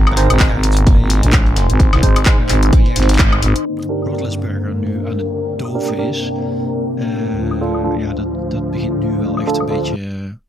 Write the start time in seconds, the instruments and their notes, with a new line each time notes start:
Already playing: fm bass G#1, ambient pad D#4 A#4 A#5
0.07 closed hi-hat, high woodblock
0.16 synth stab D#4 G#4 C5, ambient pad G#5, closed hi-hat, open hi-hat
0.28 fm bass G#1, ambient pad C5 C6, closed hi-hat, high woodblock
0.40 synth stab D#4 G#4 C5, kick, snare, clap, closed hi-hat
0.53 fm bass G#1
0.63 closed hi-hat, open hi-hat
0.77 closed hi-hat
0.87 kick, closed hi-hat
1.00 fm bass G#1
1.10 closed hi-hat, open hi-hat
1.23 fm bass A#1, closed hi-hat
1.33 kick, snare, clap, closed hi-hat
1.46 closed hi-hat
1.56 snare, closed hi-hat, open hi-hat
1.70 fm bass G#1, closed hi-hat
1.80 kick, closed hi-hat
1.93 fm bass C2, snare, closed hi-hat, high woodblock
2.03 fm bass G#1, synth stab D#4 G#4 C5, kick, open hi-hat
2.16 closed hi-hat, high woodblock
2.26 synth stab D#4 G#4 C5, kick, snare, clap, closed hi-hat
2.49 fm bass G#1, clap, closed hi-hat, open hi-hat
2.63 closed hi-hat
2.73 kick, closed hi-hat
2.86 closed hi-hat
2.96 fm bass G#1, snare, closed hi-hat, open hi-hat
3.03 snare, closed hi-hat
3.09 snare, closed hi-hat
3.14 snare, closed hi-hat
3.19 kick, snare, clap, closed hi-hat
3.32 high woodblock
3.42 fm bass G#1, snare, closed hi-hat, open hi-hat
3.56 closed hi-hat
3.66 string section G2 D3 A#3, ambient pad D4, downlifter
3.79 high woodblock
3.89 synth stab D4 G4 A#4
4.02 closed hi-hat, high woodblock
4.06 ambient pad A#4
4.12 synth stab D4 G4 A#4, ambient pad G5, closed hi-hat
4.49 closed hi-hat
4.59 closed hi-hat
4.95 closed hi-hat
5.05 closed hi-hat
5.34 ambient pad A#5
5.42 closed hi-hat
5.52 string section C3, closed hi-hat
5.65 high woodblock
5.75 synth stab D4 G4 A#4
5.88 closed hi-hat, high woodblock
5.98 synth stab D4 G4 A#4, closed hi-hat
6.35 closed hi-hat
6.45 closed hi-hat
6.81 closed hi-hat
6.91 closed hi-hat
7.28 closed hi-hat
7.38 string section D2 A2 F3, closed hi-hat
7.51 high woodblock
7.56 ambient pad A4
7.61 synth stab D4 F4 A4
7.74 closed hi-hat, high woodblock
7.84 synth stab D4 F4 A4, closed hi-hat
8.06 ambient pad F5
8.21 closed hi-hat
8.31 closed hi-hat
8.67 closed hi-hat
8.77 closed hi-hat
8.93 ambient pad A5
9.14 closed hi-hat
9.24 closed hi-hat
9.37 high woodblock
9.47 synth stab D4 F4 A4
9.60 closed hi-hat, high woodblock
9.70 synth stab D4 F4 A4, closed hi-hat